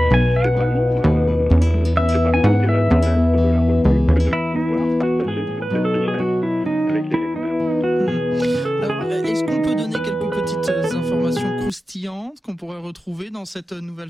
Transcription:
Already playing: B4 B5
0.10 B1 B2 B4 G#5
0.34 F#4 F#5
0.57 D#4 B4
1.04 D#2 D#4 B4
1.27 B4
1.50 E2 C#4
1.62 E4
1.73 A3
1.85 B3
1.96 E3 C#4 E5
2.09 E4
2.34 G#5
2.44 G#2 E3 G#4 F#5
2.67 E4 E5
2.90 E2 C#4
3.02 E4
3.16 B3
3.38 E3 E4
3.84 C#2 E3 G#4
4.08 D#2 C#4
4.20 E4
4.31 E2 E4
4.55 B3 E4
4.78 E3
5.03 F#4
5.24 G#2
5.28 G#4
5.47 A2
5.62 B4
5.70 B2 F#3 B3 D#4 F#4
5.85 A4
5.95 F#4
6.08 G#4
6.18 F#3 F#4
6.43 E4
6.65 C#3 D#4
6.89 D#3
7.12 E2 E4
7.36 B3 E4
7.60 E3
7.69 D#4
7.84 F#4
8.07 B2 B3 G#4
8.31 E4
8.42 B4
8.54 C#3
8.65 A4
8.79 G#4
8.90 G#4
9.01 E3 F#4
9.24 E4
9.48 C#3 D#4
9.72 D#3
9.95 E2 B4
10.20 G#4
10.32 B4
10.43 E3
10.68 C#5
10.84 A4
10.90 B2 B3 B4
11.14 G#4
11.37 B2 G#4
11.60 F#4

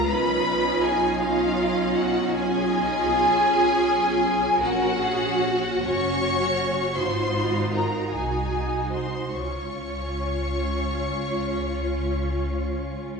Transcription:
0.05 B1 C#4 D#4 F4 B4 B5
0.82 G#4 G#5
1.19 C#4 F4 F5
1.95 F#4 F#5
2.33 C#4 F4 G#4 G#5
2.72 D#4
3.11 F4
3.49 G#4
4.61 A#1 C#4 F#4 A#4 F#5
5.01 G#4
5.42 F#4
5.83 F#1 C#4 F#4 C#5 C#6
6.96 G#1 D#4 F4 F#4 C5 C6
7.75 A#4 A#5
8.13 C2 D#4 F#4 G#4 G#5
8.92 C5 C6
9.33 C#2 C#4 F4 C#5 C#6

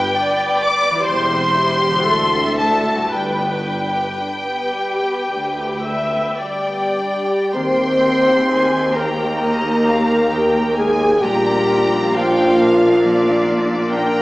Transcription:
Already playing: G2 D4 G4 B4 G5
0.17 D4 D5
0.38 B3
0.63 G3 D6
0.85 B3
0.91 E3
0.95 E4
1.00 G4
1.04 G3 C5
1.08 E1 E2 C5 C6
1.33 C4
1.55 E4 G4
1.82 G4
1.88 D3
1.93 E4 F#4
2.02 D2 A4
2.07 D2 A3 A4 E5
2.34 C4
2.60 D4 A5
2.87 F#4
2.95 G2
3.00 D4
3.04 G4
3.09 B4
3.13 G1 G2 G3 B4 G5
3.40 B3
3.68 D4
3.93 G4
4.20 D4 G4
4.48 B3
4.75 G3
5.03 B3
5.31 D2 D4
5.59 G4
5.85 D4 E5
6.14 B3
6.39 G3 G4 D5 G5
6.69 B3
7.00 D4
7.29 G4
7.54 D#2 D#3 A#3 C4 G4 C5 G5 C6
8.06 G4
8.50 D#4 G#5
8.95 A#3 A#4 G5 A#5
9.42 A#3 D#5
9.86 G4 F5
10.32 D#4 G5
10.77 G#3 G#4 A#4 G#5
11.22 A#1 A#2 G3 A#3 D4 G4 G5 A#5
11.70 F4
12.15 F3 D4 F4 F5 G5
12.60 A#4 F5
13.05 F3 D5
13.47 F4
13.90 A#3 D4 A#4 G5 A#5

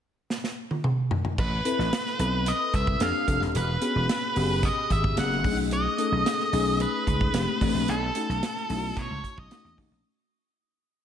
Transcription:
0.30 snare
0.44 snare
0.71 high tom
0.84 mid tom
1.11 floor tom
1.25 floor tom
1.38 A1 B4, kick, crash
1.65 C4 E4 A4 B4, closed hi-hat
1.79 A1, snare
1.93 snare, closed hi-hat
2.06 snare
2.19 B1 C4 E4 A4 B4, closed hi-hat
2.46 D#5, closed hi-hat
2.74 C2 E5, kick, closed hi-hat
2.87 kick
3.00 F2 C4 D4 G4 A4 F5, snare, closed hi-hat
3.27 F1 C4 D4 G4 A4, kick, closed hi-hat
3.41 D#1, snare
3.55 E1 B4, closed hi-hat
3.81 B3 C#4 F#4 G#4, closed hi-hat
3.95 E1
4.09 snare, closed hi-hat
4.35 F#1 B3 C#4 F#4 G4, open hi-hat
4.43 G#4
4.63 D#5, kick, closed hi-hat
4.90 G#1 E5, kick, closed hi-hat
5.04 kick
5.17 F#1 B3 C#4 F#4 G#4 F#5, snare, closed hi-hat
5.31 snare
5.43 B1 A3 C#4 D4 G#4, kick, open hi-hat
5.51 D#4
5.71 D#5, closed hi-hat
5.98 A3 C#4 D#4 A4, closed hi-hat
6.12 B1
6.26 snare, closed hi-hat
6.40 snare
6.52 B1 A3 C#4 D#4 G#4, open hi-hat
6.80 B4, closed hi-hat
7.07 C#2, kick, closed hi-hat
7.21 kick
7.33 F1 A3 C4 D4 G4, snare, closed hi-hat
7.61 A1 A3 C4 D4 G4, kick, open hi-hat
7.74 A#1
7.88 B1 A4, closed hi-hat
8.15 A3 C#4 D#4 F#4, closed hi-hat
8.29 B1, snare
8.43 snare, closed hi-hat
8.57 snare
8.69 B1 A3 C#4 D#4 E4, open hi-hat
8.77 F#4
8.97 B2 C#5, kick, closed hi-hat
9.10 C#2
9.24 kick, closed hi-hat
9.38 B1 D#5, kick
9.50 A3 C#4 D#4 F#4, snare, closed hi-hat
9.64 E2, snare
9.77 D#2 A3 C#4 D#4 F#4, kick, open hi-hat
9.91 A#1

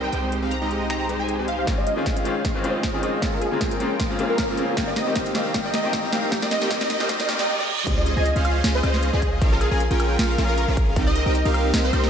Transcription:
Already playing: C2 G3 C4 D#4 A#4 C5
0.03 G5
0.12 C2 G#3 C4 D#4 G4 C5 G5, closed hi-hat
0.32 G4, closed hi-hat
0.42 G#3 C4 D#4 G4 F5 G5
0.51 C5 A#5, closed hi-hat
0.62 G#3 C4 D#4 G4 D#5
0.71 G4, closed hi-hat
0.90 G#3 C4 D#4 G4 C5 A#5, finger snap, closed hi-hat
1.00 G5 A#5
1.09 G#3 C4 D#4 G4 G#4 C5, closed hi-hat
1.19 G#5
1.29 G#4, closed hi-hat
1.39 G#3 C4 D#4 G4 C5
1.48 D#5 F5, closed hi-hat
1.59 C5
1.66 C#2 D#3 G#3 C4 C#4 F4 G#4 C5 D#5, kick, snare, closed hi-hat, riser
1.78 D#5
1.87 D#5, closed hi-hat
1.96 C#2 D#3 G#3 C4 C#4 F4 G#4 C5 G#5
2.06 kick, snare, closed hi-hat
2.16 C#2 C#4 F4 G#4 C5 F5, closed hi-hat
2.25 D#3 G#3 C4 C#4 F4, closed hi-hat
2.45 C#2 C#4 F4 G#4 C5 D#5, kick, snare, closed hi-hat
2.54 D#3 G#3 C4 C#4 F4 C5
2.63 C#2 D#3 G#3 C4 C#4 F4 G#4 C5 D#5, closed hi-hat
2.83 kick, snare, closed hi-hat
2.93 C#2 D#3 G#3 C4 C#4 F4 G#4 C5 D#5
3.02 D#3 G#3 C4 C#4 F4 G#4, closed hi-hat
3.21 A#1 C#3 G#3 A#3 C4 C#4 F4 G#4 A#4 F5, kick, snare, closed hi-hat
3.33 A#4
3.41 G#4, closed hi-hat
3.51 A#1 C#3 G#3 A#3 C4 C#4 F4 G#4 A#4 G#5
3.61 kick, snare, closed hi-hat
3.71 A#1 C#4 F4 G#4 A#4 G5, closed hi-hat
3.80 C#3 G#3 A#3 C4 F4, closed hi-hat
4.00 A#1 C#4 F4 G#4 A#4 F5, kick, snare, closed hi-hat
4.09 C#3 G#3 A#3 C4 F4
4.18 A#1 C#3 G#3 A#3 C4 C#4 F4 G#4 A#4 F5, closed hi-hat
4.29 A#4
4.38 A#4, kick, snare, closed hi-hat
4.48 A#1 C#3 G#3 A#3 C4 C#4 F4 G#4 A#4 F5
4.57 C#3 G#3 A#3 C4 F4, closed hi-hat
4.76 C2 D#3 G3 A#3 C4 D#4 G4 A#4 D#5, kick, snare, closed hi-hat
4.88 D#5
4.96 D#5, snare, closed hi-hat
5.06 C2 D#3 G3 A#3 C4 D#4 G4 A#4 G5
5.16 kick, snare, closed hi-hat
5.26 C2 C4 D#4 G4 A#4 F5, closed hi-hat
5.34 D#3 G3 A#3 C4 G4, snare, closed hi-hat
5.53 C2 D#3 G3 A#3 C4 D#4 G4 A#4 D#5, kick, snare, closed hi-hat
5.65 D#5
5.74 D#5, snare, closed hi-hat
5.83 C2 D#3 G3 A#3 C4 D#4 G4 A#4 G5
5.93 kick, snare, closed hi-hat
6.04 C2 C4 D#4 G4 A#4 F5
6.12 D#3 G3 A#3 C4 G4, snare, closed hi-hat
6.31 D#3 G3 A#3 C4 D#4 G4 A#4 D#5, kick, snare, closed hi-hat
6.42 D#5, snare
6.51 D#5, snare, closed hi-hat
6.61 C2 D#3 G3 A#3 C4 D#4 G4 A#4 G5, snare
6.70 D#3 G3 A#3 C4 D#4 G4 A#4 D#5, kick, snare, closed hi-hat
6.81 D#5, snare, closed hi-hat
6.90 D#5, snare, closed hi-hat
7.00 C2 D#3 G3 A#3 C4 D#4 G4 A#4 G5, snare
7.08 D#3 G3 A#3 C4 D#4 G4 A#4 D#5, kick, snare, closed hi-hat, reverse cymbal
7.20 D#5, snare
7.28 C2 D#3 G3 A#3 C4 D#4 G4 A#4 D#5, snare, closed hi-hat
7.39 D#5, snare
7.59 D#5
7.78 D#5
7.87 C#2 C#4 F4 G#4 C5 D#5, kick, closed hi-hat, crash, impact
7.97 D#5
8.06 D#5, closed hi-hat
8.17 C#2 C#4 F4 G#4 C5 G#5
8.26 closed hi-hat
8.36 C#2 C#4 F4 G#4 C5 F5, closed hi-hat
8.45 closed hi-hat, high woodblock
8.64 C#2 C#4 F4 G#4 C5 D#5, snare, closed hi-hat
8.75 C5
8.83 C#2 C#4 F4 G#4 C5 D#5, closed hi-hat, high woodblock
8.94 snare
9.03 closed hi-hat
9.13 C#2 C#4 F4 G#4 C5 D#5
9.22 G#4, kick, closed hi-hat
9.42 A#1 C#4 F4 G#4 A#4 F5, kick, closed hi-hat
9.52 A#4
9.61 G#4, closed hi-hat, high woodblock
9.71 A#1 C#4 F4 G#4 A#4 G#5
9.80 closed hi-hat
9.91 A#1 C#4 F4 G#4 A#4 G5, closed hi-hat
10.00 closed hi-hat, high woodblock
10.19 A#1 C#4 F4 G#4 A#4 F5, snare, closed hi-hat
10.38 A#1 C#4 F4 G#4 A#4 F5, snare, closed hi-hat
10.49 A#4
10.57 A#4, closed hi-hat
10.68 A#1 C#4 F4 G#4 A#4 F5
10.77 kick, closed hi-hat
10.96 C2 C4 D#4 G4 A#4 D#5, kick, closed hi-hat
11.07 D#5
11.16 D#5, closed hi-hat
11.26 C2 C4 D#4 G4 A#4 G5
11.35 closed hi-hat
11.45 C2 C4 D#4 G4 A#4 F5, closed hi-hat
11.54 closed hi-hat, high woodblock
11.74 C2 C4 D#4 G4 A#4 D#5, snare, closed hi-hat
11.84 C5
11.93 C2 C4 D#4 G4 A#4 D#5, closed hi-hat, high woodblock
12.04 snare

